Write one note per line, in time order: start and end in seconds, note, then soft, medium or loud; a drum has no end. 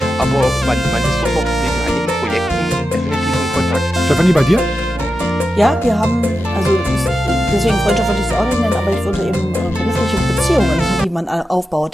0.00 0.15 F2 medium
0.00 0.20 D3 soft
0.00 0.21 A3 soft
0.00 0.38 C4 loud
0.00 0.21 C4 medium
0.00 0.20 F4 medium
0.00 0.43 A4 loud
0.00 0.21 C5 medium
0.00 cowbell medium
0.00 high conga medium
0.00 short guiro medium
0.00 maracas soft
0.21 0.80 C2 medium
0.21 0.41 A3 medium
0.21 0.41 C4 medium
0.21 0.41 F4 medium
0.21 0.62 A4 medium
0.21 cowbell medium
0.21 high conga soft
0.21 low conga medium
0.21 short guiro medium
0.21 maracas medium
0.41 0.61 F4 medium
0.41 0.64 D5 loud
0.41 muted nylon-string guitar stroke medium
0.41 cowbell loud
0.41 high conga soft
0.41 low conga medium
0.41 long guiro medium
0.41 maracas medium
0.62 0.82 A3 medium
0.62 0.83 C4 medium
0.62 0.82 F4 medium
0.62 1.25 F4 medium
0.62 1.27 C5 loud
0.62 1.03 F5 medium
0.62 high conga soft
0.62 maracas soft
0.82 1.82 A#1 medium
0.82 1.23 D3 medium
0.82 1.24 A3 medium
0.82 1.25 C4 medium
0.82 1.25 F4 medium
0.82 cowbell medium
0.82 high conga medium
0.82 short guiro medium
0.82 maracas soft
1.04 1.24 D5 medium
1.04 cowbell medium
1.04 high conga medium
1.04 short guiro medium
1.04 maracas medium
1.24 1.65 D3 medium
1.24 1.66 A#3 medium
1.24 1.43 D4 medium
1.24 1.66 D4 medium
1.24 1.66 F4 medium
1.24 1.67 F4 medium
1.24 1.45 A#4 loud
1.24 cowbell loud
1.24 high conga soft
1.24 long guiro medium
1.24 maracas medium
1.45 2.04 D4 loud
1.45 2.04 A#4 loud
1.45 cowbell medium
1.45 high conga soft
1.45 maracas soft
1.66 1.86 D3 soft
1.66 1.87 A#3 medium
1.66 1.87 D4 medium
1.66 1.86 F4 medium
1.66 1.88 A#4 medium
1.66 cowbell medium
1.66 high conga medium
1.66 short guiro medium
1.66 maracas soft
1.87 2.46 F2 medium
1.87 2.07 A#3 medium
1.87 2.08 D4 medium
1.87 2.07 F4 medium
1.87 2.08 D5 medium
1.87 cowbell medium
1.87 high conga soft
1.87 short guiro medium
1.87 maracas medium
2.05 2.26 D4 medium
2.05 2.30 A4 loud
2.05 2.29 A#4 medium
2.05 muted nylon-string guitar stroke medium
2.05 cowbell loud
2.05 long guiro medium
2.05 maracas medium
2.10 high conga soft
2.27 2.48 A#3 medium
2.27 2.49 A#3 medium
2.27 2.50 D4 medium
2.27 2.49 F4 medium
2.27 2.50 G4 loud
2.27 2.70 F5 medium
2.27 high conga soft
2.27 maracas soft
2.49 3.48 F2 medium
2.49 2.90 D3 medium
2.49 2.81 A#3 medium
2.49 2.91 A#3 medium
2.49 2.91 D4 medium
2.49 2.81 F4 loud
2.49 2.92 F4 medium
2.49 cowbell medium
2.49 high conga soft
2.49 short guiro medium
2.49 maracas soft
2.70 3.11 C5 medium
2.70 cowbell medium
2.70 high conga medium
2.70 short guiro medium
2.70 maracas medium
2.91 3.32 D3 medium
2.91 3.33 A3 medium
2.91 3.33 C4 medium
2.91 3.33 F4 medium
2.91 cowbell loud
2.91 long guiro medium
2.91 maracas loud
3.10 3.70 C4 loud
3.10 3.75 A4 loud
3.10 3.33 A4 medium
3.10 high conga soft
3.10 maracas soft
3.33 3.53 D3 soft
3.33 3.53 A3 medium
3.33 3.54 C4 soft
3.33 3.53 F4 medium
3.33 3.54 C5 medium
3.33 cowbell medium
3.33 high conga loud
3.33 short guiro medium
3.33 maracas soft
3.53 4.12 F2 medium
3.53 3.74 A3 medium
3.53 3.74 C4 medium
3.53 3.74 F4 medium
3.53 3.94 A4 medium
3.53 cowbell medium
3.53 high conga soft
3.53 low conga medium
3.53 short guiro medium
3.53 maracas medium
3.72 3.92 F4 medium
3.72 3.93 C5 loud
3.72 muted nylon-string guitar stroke medium
3.72 cowbell loud
3.72 high conga soft
3.72 long guiro medium
3.72 maracas medium
3.93 4.16 C4 medium
3.93 4.33 F4 medium
3.93 4.15 F4 medium
3.93 4.38 C5 loud
3.93 4.36 F5 medium
3.93 high conga soft
3.93 maracas soft
3.98 4.17 A3 medium
4.16 5.13 A#1 medium
4.16 4.57 D3 medium
4.16 4.57 A3 medium
4.16 4.58 C4 medium
4.16 4.58 F4 medium
4.16 cowbell medium
4.16 high conga medium
4.16 short guiro medium
4.16 maracas soft
4.35 4.55 F4 medium
4.35 4.59 D5 medium
4.35 4.57 D5 medium
4.35 cowbell medium
4.35 high conga medium
4.35 short guiro medium
4.35 maracas medium
4.56 4.98 D3 medium
4.56 4.99 A#3 medium
4.56 4.99 D4 medium
4.56 4.98 F4 medium
4.56 4.99 C5 loud
4.56 cowbell loud
4.56 high conga soft
4.56 long guiro medium
4.56 maracas medium
4.61 5.00 F4 medium
4.78 cowbell medium
4.78 high conga soft
4.78 maracas soft
4.98 5.19 D3 medium
4.98 5.19 A#3 medium
4.98 5.77 D4 medium
4.98 5.20 D4 medium
4.98 5.19 F4 medium
4.98 5.78 A#4 medium
4.98 5.19 A#4 medium
4.98 cowbell medium
4.98 high conga medium
4.98 short guiro medium
4.98 maracas soft
5.19 5.78 F2 medium
5.19 5.41 A#3 medium
5.19 5.41 D4 medium
5.19 5.40 F4 medium
5.19 5.40 D5 medium
5.19 cowbell medium
5.19 high conga soft
5.19 short guiro medium
5.19 maracas medium
5.40 5.61 A#4 medium
5.40 muted nylon-string guitar stroke medium
5.40 cowbell loud
5.40 high conga soft
5.40 long guiro medium
5.40 maracas medium
5.61 5.82 A#3 medium
5.61 5.82 D4 medium
5.61 5.81 F4 medium
5.61 6.02 F5 medium
5.61 high conga soft
5.61 maracas soft
5.82 6.80 F2 medium
5.82 6.22 D3 soft
5.82 6.23 A#3 medium
5.82 6.24 D4 medium
5.82 6.24 F4 medium
5.82 cowbell medium
5.82 high conga soft
5.82 short guiro medium
5.82 maracas soft
6.02 6.43 C5 medium
6.02 cowbell medium
6.02 high conga medium
6.02 short guiro medium
6.02 maracas medium
6.23 6.64 D3 medium
6.23 6.64 A3 medium
6.23 6.65 C4 medium
6.23 6.65 F4 medium
6.23 cowbell loud
6.23 high conga soft
6.23 long guiro medium
6.23 maracas loud
6.44 7.04 F4 medium
6.44 6.65 A4 medium
6.44 7.09 D5 medium
6.44 high conga soft
6.44 maracas soft
6.65 6.85 D3 soft
6.65 6.85 A3 medium
6.65 6.85 C4 medium
6.65 6.84 F4 medium
6.65 6.85 C5 medium
6.65 cowbell medium
6.65 high conga medium
6.65 short guiro medium
6.65 maracas soft
6.85 7.44 C2 medium
6.85 7.06 A3 medium
6.85 7.06 C4 medium
6.85 7.05 F4 medium
6.85 7.26 A4 medium
6.85 cowbell medium
6.85 high conga soft
6.85 low conga medium
6.85 short guiro medium
6.85 maracas medium
7.06 7.27 A4 medium
7.06 7.28 F5 loud
7.06 muted nylon-string guitar stroke medium
7.06 cowbell loud
7.06 high conga soft
7.06 low conga medium
7.06 long guiro medium
7.06 maracas medium
7.26 7.47 A3 medium
7.26 7.47 C4 medium
7.26 7.47 F4 medium
7.26 7.66 A4 medium
7.26 7.68 F5 medium
7.26 7.71 F5 loud
7.26 high conga soft
7.26 maracas soft
7.47 8.45 A#1 medium
7.47 7.87 D3 medium
7.47 7.89 A3 medium
7.47 7.89 C4 medium
7.47 7.89 F4 medium
7.47 cowbell medium
7.47 high conga medium
7.47 short guiro medium
7.47 maracas soft
7.68 7.88 A#4 medium
7.68 7.89 D5 medium
7.68 7.91 G5 loud
7.68 cowbell medium
7.68 high conga medium
7.68 short guiro medium
7.68 maracas medium
7.89 8.28 D3 medium
7.89 8.29 A#3 medium
7.89 8.30 D4 medium
7.89 8.29 F4 medium
7.89 8.31 F4 medium
7.89 8.30 A#4 medium
7.89 8.33 F5 loud
7.89 cowbell loud
7.89 long guiro medium
7.89 maracas medium
8.10 cowbell medium
8.10 high conga soft
8.10 maracas soft
8.30 8.50 D3 soft
8.30 8.50 A#3 soft
8.30 8.50 D4 medium
8.30 9.14 F4 medium
8.30 8.49 F4 medium
8.30 8.51 A#4 medium
8.30 9.14 D5 medium
8.30 cowbell medium
8.30 high conga medium
8.30 short guiro medium
8.30 maracas soft
8.51 9.09 F2 medium
8.51 8.71 A#3 medium
8.51 8.71 D4 medium
8.51 8.71 F4 medium
8.51 8.72 D5 medium
8.51 cowbell medium
8.51 high conga soft
8.51 short guiro medium
8.51 maracas medium
8.71 8.92 A#4 medium
8.71 muted nylon-string guitar stroke medium
8.71 cowbell loud
8.71 high conga soft
8.71 long guiro medium
8.71 maracas medium
8.92 9.13 A#3 medium
8.92 9.13 D4 medium
8.92 9.12 F4 medium
8.92 9.33 F5 medium
8.92 high conga soft
8.92 maracas soft
9.12 10.11 F2 medium
9.12 9.53 D3 medium
9.12 9.54 A#3 medium
9.12 9.55 D4 medium
9.12 9.55 F4 medium
9.12 cowbell medium
9.12 high conga soft
9.12 short guiro medium
9.12 maracas soft
9.33 9.74 C5 medium
9.33 cowbell medium
9.33 high conga medium
9.33 short guiro medium
9.33 maracas medium
9.54 9.95 D3 medium
9.54 9.96 A3 medium
9.54 9.96 C4 medium
9.54 9.96 F4 medium
9.54 cowbell loud
9.54 high conga soft
9.54 long guiro medium
9.54 maracas medium
9.75 10.35 C4 medium
9.75 9.96 A4 medium
9.75 10.41 A4 loud
9.75 high conga soft
9.75 maracas soft
9.95 10.16 D3 soft
9.95 10.17 A3 medium
9.95 10.17 C4 medium
9.95 10.16 F4 medium
9.95 10.16 C5 medium
9.95 cowbell medium
9.95 high conga loud
9.95 short guiro medium
9.95 maracas soft
10.16 10.75 C2 loud
10.16 10.37 A3 medium
10.16 10.37 C4 medium
10.16 10.37 F4 medium
10.16 10.57 A4 medium
10.16 cowbell medium
10.16 high conga soft
10.16 low conga medium
10.16 short guiro medium
10.16 maracas medium
10.36 10.59 F4 medium
10.36 10.59 D5 loud
10.36 muted nylon-string guitar stroke medium
10.36 cowbell loud
10.36 high conga soft
10.36 low conga medium
10.36 long guiro medium
10.36 maracas medium
10.58 10.78 A3 medium
10.58 10.79 C4 medium
10.58 10.78 E4 medium
10.58 10.78 F4 medium
10.58 10.81 C5 loud
10.58 10.98 F5 medium
10.58 high conga soft
10.58 maracas soft
10.78 11.04 A#1 medium
10.78 11.04 D3 medium
10.78 11.04 A3 soft
10.78 11.00 C4 medium
10.78 11.04 C4 medium
10.78 11.04 F4 medium
10.78 11.02 A4 loud
10.78 cowbell medium
10.78 high conga medium
10.78 short guiro medium
10.78 maracas soft
10.99 11.04 A#3 medium
10.99 11.04 G4 loud
10.99 11.04 D5 medium
10.99 cowbell medium
10.99 high conga medium
10.99 short guiro medium
10.99 maracas medium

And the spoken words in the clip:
Aber man, man ist dort noch wegen einigen Projekten definitiv im Kontakt. Stefanie, bei dir? Ja, wir haben, also deswegen Freundschaft würde ich es auch nicht nennen, aber ich würde eben äh, berufliche Beziehungen, die man aufbaut.